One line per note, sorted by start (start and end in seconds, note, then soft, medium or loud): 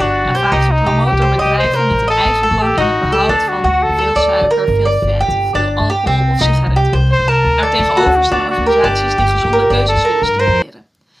0.00 0.24 G1 medium
0.00 0.34 D4 medium
0.00 0.38 F#4 medium
0.26 0.50 B1 medium
0.35 0.73 G4 medium
0.35 0.52 C5 medium
0.52 0.85 C2 medium
0.52 0.86 D#4 medium
0.71 1.05 D#4 medium
0.86 1.11 C2 medium
0.86 1.20 G4 medium
1.06 1.37 G4 medium
1.12 1.37 C2 medium
1.22 1.38 C5 medium
1.38 1.63 C2 medium
1.38 1.56 G4 medium
1.38 1.72 D#5 medium
1.58 1.77 C5 medium
1.64 1.89 C3 medium
1.73 2.09 A#4 medium
1.73 2.07 C5 medium
1.91 2.24 A1 medium
2.08 2.64 A4 medium
2.08 2.42 D#5 medium
2.25 2.50 A1 medium
2.43 2.77 A4 medium
2.51 2.76 A1 medium
2.62 2.78 G4 medium
2.77 3.02 A1 medium
2.77 3.11 D#4 medium
2.77 3.15 F#4 medium
3.03 3.28 C#2 medium
3.12 3.32 G4 medium
3.12 3.29 A4 medium
3.29 3.62 D2 medium
3.29 3.63 D4 medium
3.29 3.50 A4 medium
3.48 3.84 F#4 medium
3.64 3.89 D2 medium
3.64 3.98 F#4 medium
3.83 4.51 A4 medium
3.89 4.14 D2 medium
3.99 4.15 A4 medium
4.16 4.41 D2 medium
4.16 4.50 D5 medium
4.41 4.66 D3 medium
4.51 4.84 A#4 medium
4.68 5.01 G1 medium
4.85 5.19 D5 medium
5.02 5.27 G1 medium
5.20 5.54 G4 medium
5.28 5.53 G1 medium
5.54 5.79 G1 medium
5.54 5.88 D4 medium
5.80 6.05 G2 medium
5.90 6.06 G4 medium
6.06 6.39 C2 medium
6.06 6.40 C4 medium
6.41 6.66 C2 medium
6.41 6.75 D#4 medium
6.67 6.92 C2 medium
6.76 6.93 G4 medium
6.93 7.18 C2 medium
6.93 7.27 C5 medium
7.12 7.31 C5 medium
7.19 7.44 C2 medium
7.28 7.65 A#4 loud
7.28 7.61 A5 medium
7.45 7.78 D2 medium
7.63 8.17 A4 medium
7.63 7.96 D5 medium
7.79 8.04 D2 medium
7.97 8.31 F#4 medium
8.06 8.31 D2 medium
8.16 8.49 F#4 medium
8.32 8.56 D2 medium
8.32 8.65 D4 medium
8.49 8.69 F#4 medium
8.58 8.82 D2 medium
8.66 9.88 G4 medium
8.66 8.83 A#4 medium
8.83 9.16 G1 medium
8.83 9.17 D4 medium
9.18 9.43 G1 medium
9.18 9.52 G4 soft
9.44 9.69 G1 medium
9.53 9.70 A#4 medium
9.70 9.95 G1 medium
9.70 10.04 D5 medium
9.88 10.25 A4 medium
9.96 10.21 G2 medium
10.05 10.22 A#4 medium
10.22 10.47 G2 medium
10.22 10.41 A#4 medium
10.39 10.62 A#4 medium
10.39 10.62 C5 loud
10.48 10.62 F2 medium